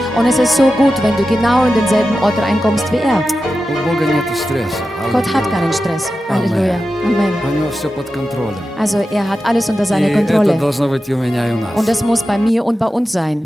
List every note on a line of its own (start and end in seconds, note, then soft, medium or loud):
0.00 0.81 F1 medium
0.00 0.10 B3 loud
0.00 0.10 B4 medium
0.00 0.80 B4 medium
0.10 0.80 D#4 loud
0.10 1.46 C#5 medium
0.10 0.45 A#5 medium
0.46 0.81 G#5 medium
0.81 2.73 F#1 medium
0.81 1.47 C#4 loud
0.81 1.48 A#4 medium
0.81 1.14 F#5 medium
1.15 2.12 A#5 medium
1.47 1.79 B3 loud
1.47 2.11 C#5 medium
1.47 2.12 D#5 medium
1.80 2.12 B3 loud
2.13 2.78 C#4 medium
2.13 2.75 A#4 medium
2.13 2.77 C#5 medium
2.13 2.76 A#5 medium
2.76 2.86 F#1 medium
2.76 3.42 D#4 loud
2.76 2.84 A#4 medium
2.76 2.84 D#5 medium
2.76 2.85 F#5 medium
3.09 3.18 F#1 medium
3.09 3.18 A#4 medium
3.09 3.17 D#5 medium
3.09 3.17 F#5 medium
3.42 3.51 F#1 medium
3.42 4.73 F4 loud
3.42 3.52 A#4 medium
3.42 3.51 D#5 medium
3.42 3.50 F#5 medium
3.74 3.83 F#1 medium
3.74 3.83 A#4 medium
3.74 3.82 D#5 medium
3.74 3.82 F#5 medium
4.05 4.15 F#1 medium
4.05 4.15 A#4 medium
4.05 4.13 D#5 medium
4.05 4.15 F#5 medium
4.38 4.48 F#1 medium
4.38 4.48 A#4 medium
4.38 4.46 D#5 medium
4.38 4.48 F#5 medium
4.71 4.80 G1 medium
4.71 6.01 G4 loud
4.71 4.81 A#4 medium
4.71 4.79 C#5 medium
4.71 4.79 E5 medium
5.04 5.13 G1 medium
5.04 5.13 A#4 medium
5.04 5.12 C#5 medium
5.04 5.12 E5 medium
5.37 5.46 G1 medium
5.37 5.47 A#4 medium
5.37 5.46 C#5 medium
5.37 5.45 E5 medium
5.70 5.79 G1 medium
5.70 5.79 A#4 medium
5.70 5.78 C#5 medium
5.70 5.78 E5 medium
6.02 6.12 G1 medium
6.02 6.11 A#4 medium
6.02 6.36 A#4 medium
6.02 6.10 C#5 medium
6.02 6.13 E5 medium
6.33 6.44 G1 medium
6.33 6.44 A#4 medium
6.33 6.41 C#5 medium
6.33 6.43 E5 medium
6.67 7.34 G#1 medium
6.67 7.69 F4 loud
6.67 8.04 G#4 medium
6.67 8.03 C5 medium
6.67 8.04 D#5 medium
7.38 8.08 C2 medium
7.73 8.08 D#4 medium
8.05 8.84 C#2 medium
8.05 8.84 C#4 medium
8.05 8.83 G#4 medium
8.05 8.83 C#5 medium
8.05 8.46 F5 medium
8.45 8.84 F#5 soft
8.82 10.95 G#1 soft
8.82 10.82 C4 medium
8.82 10.96 G#4 soft
8.82 10.94 D#5 medium
8.82 10.99 G#5 soft
11.20 12.49 C#2 soft
11.20 12.24 G#3 medium
11.20 11.53 F4 soft
11.20 11.54 F5 soft
11.20 11.54 C#6 soft
11.55 11.92 G#4 soft
11.55 11.92 C#5 soft
11.55 11.93 G#5 soft
11.92 12.28 F4 soft
11.92 12.28 F5 soft
11.92 12.28 C#6 soft
12.28 12.49 C4 medium
12.28 12.49 G#4 soft
12.28 12.49 C#5 soft
12.28 12.49 G#5 soft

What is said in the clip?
Und es ist so gut, wenn du genau in denselben Ort reinkommst wie er. У Бога нету стресса. Gott hat Аллилуйя. keinen Stress. Amen. Halleluja. Amen. У него все под контролем. Also er hat alles unter И seiner это Kontrolle. должно быть и у меня, и у нас. Und das muss bei mir und bei uns У sein.